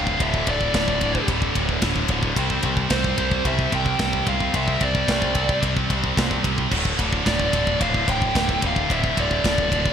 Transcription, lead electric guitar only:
0.00 0.22 F5 medium
0.22 0.49 E5 medium
0.49 1.26 D5 medium
2.91 3.47 C5 medium
3.47 3.74 E5 loud
3.75 4.24 G5 loud
4.29 4.55 F5 medium
4.56 4.83 E5 loud
4.83 5.59 D5 medium
7.28 7.78 D5 medium
7.81 8.09 F5 loud
8.10 8.60 G5 loud
8.67 8.93 F5 medium
8.93 9.19 E5 medium
9.19 9.92 D5 medium

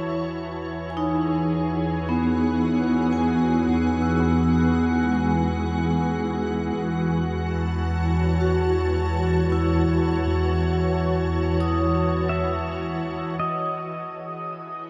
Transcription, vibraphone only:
0.90 3.12 G#5 medium
0.97 2.30 D#4 medium
2.09 4.19 B3 medium
3.13 5.13 G#5 medium
4.02 5.35 E6 soft
4.20 5.25 B3 soft
5.03 9.28 G#3 soft
5.13 9.37 G#5 soft
8.41 9.74 F#4 medium
9.52 13.78 E4 medium
11.60 14.90 D#6 medium

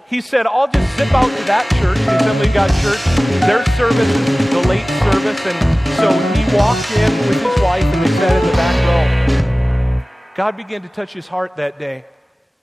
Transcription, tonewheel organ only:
0.74 0.84 F#2 medium
0.98 1.09 A2 medium
1.71 1.82 F#2 medium
1.96 2.06 A2 medium
2.08 2.31 B2 medium
2.33 2.44 C#3 medium
2.44 2.51 A2 loud
2.57 2.67 F#2 medium
2.81 2.91 C#3 medium
3.06 3.29 B2 medium
3.30 3.41 F#2 medium
3.42 3.48 A2 loud
3.91 4.01 B2 medium
4.03 4.15 F#2 loud
4.15 4.26 B2 medium
4.28 4.38 C#3 medium
4.40 4.46 A2 loud
4.64 4.74 B2 medium
4.88 4.99 D3 medium
5.61 5.72 B2 medium
5.86 5.96 D3 medium
5.98 6.21 E3 medium
6.23 6.34 F#3 medium
6.35 6.41 D3 loud
6.47 6.57 B2 medium
6.71 6.82 F#3 medium
6.96 7.19 E3 medium
7.20 7.31 B2 medium
7.32 7.38 D3 loud
7.81 7.91 D3 loud
7.93 8.03 E3 loud
8.05 8.17 A2 medium
8.18 8.29 F#3 loud
8.30 8.40 F#3 medium
8.42 8.48 E3 loud
8.54 8.77 B2 medium

